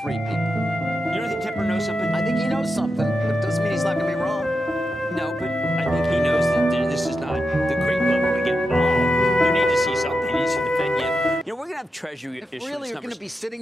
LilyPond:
<<
  \new Staff \with { instrumentName = "Flute" } { \time 6/8 \key a \minor \tempo 4. = 42 f''4. e''4. | d''4. c''4 e''8 | d''4 r8 cis''4. | b'4. b'4 e''8 | }
  \new Staff \with { instrumentName = "Grand piano" } { \time 6/8 \key a \minor a,16 e16 a16 c'16 e'16 a'16 gis,16 gis16 e16 b16 e'16 b16 | a,16 a16 e16 c'16 e'16 c'16 c''16 e'16 c''16 e'16 c'16 e16 | e,16 b,16 e16 b16 g'16 e'16 dis,16 dis16 fis16 b16 b'16 fis'16 | e,16 b,16 g16 e'16 b'16 g'16 b'16 e'16 b'16 g'16 b'16 e'16 | }
>>